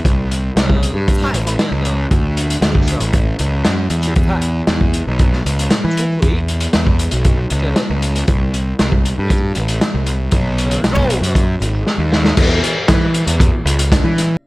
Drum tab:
CC |----------------|----------------|----------------|----------------|
HH |x-x-x-x-x-xxx-x-|x-xxx-xxx-x-x-xx|x-x-x-x-x-xxx-x-|x-xxx-xxx-x-x-xx|
SD |----o----o--o---|----o-------o---|----o----o--o---|----o-------o---|
BD |o----o--o-------|o----o--o-------|o----o--o-------|o----o--o-------|

CC |----------------|----------------|x---------------|
HH |x-x-x-x-x-xxx-x-|x-xxx-xxx-x-----|--x-x-xxx-xxx-x-|
SD |----o-------o---|----o-------o-oo|----o-------o-o-|
BD |o----o--o-------|o----o--o-------|o---o---o---o---|